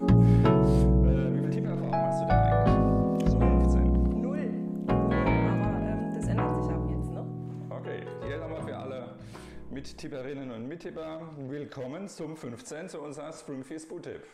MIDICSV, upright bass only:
0, 0, Header, 1, 2, 480
1, 0, Start_track
1, 0, Tempo, 740741
1, 284, Time_signature, 4, 2, 24, 8
1, 8430, End_track
2, 0, Start_track
2, 0, Title_t, "Upright bass"
2, 0, Program_c, 0, 32
2, 54, Note_on_c, 0, 34, 97
2, 254, Note_off_c, 0, 34, 0
2, 293, Note_on_c, 0, 35, 89
2, 698, Note_off_c, 0, 35, 0
2, 1493, Note_on_c, 0, 33, 69
2, 1693, Note_off_c, 0, 33, 0
2, 1732, Note_on_c, 0, 32, 82
2, 1933, Note_off_c, 0, 32, 0
2, 2114, Note_on_c, 0, 33, 81
2, 2212, Note_off_c, 0, 33, 0
2, 2212, Note_on_c, 0, 35, 91
2, 2617, Note_off_c, 0, 35, 0
2, 3171, Note_on_c, 0, 35, 84
2, 3372, Note_off_c, 0, 35, 0
2, 3413, Note_on_c, 0, 34, 81
2, 3614, Note_off_c, 0, 34, 0
2, 3651, Note_on_c, 0, 32, 80
2, 3853, Note_off_c, 0, 32, 0
2, 4032, Note_on_c, 0, 34, 69
2, 4132, Note_off_c, 0, 34, 0
2, 4132, Note_on_c, 0, 35, 76
2, 4537, Note_off_c, 0, 35, 0
2, 5333, Note_on_c, 0, 33, 67
2, 5534, Note_off_c, 0, 33, 0
2, 5571, Note_on_c, 0, 32, 79
2, 5772, Note_off_c, 0, 32, 0
2, 5955, Note_on_c, 0, 33, 73
2, 6055, Note_off_c, 0, 33, 0
2, 6055, Note_on_c, 0, 35, 80
2, 6459, Note_off_c, 0, 35, 0
2, 7013, Note_on_c, 0, 35, 82
2, 7214, Note_off_c, 0, 35, 0
2, 7252, Note_on_c, 0, 34, 74
2, 7453, Note_off_c, 0, 34, 0
2, 7493, Note_on_c, 0, 34, 72
2, 7694, Note_off_c, 0, 34, 0
2, 7873, Note_on_c, 0, 34, 71
2, 7954, Note_off_c, 0, 34, 0
2, 8430, End_track
0, 0, End_of_file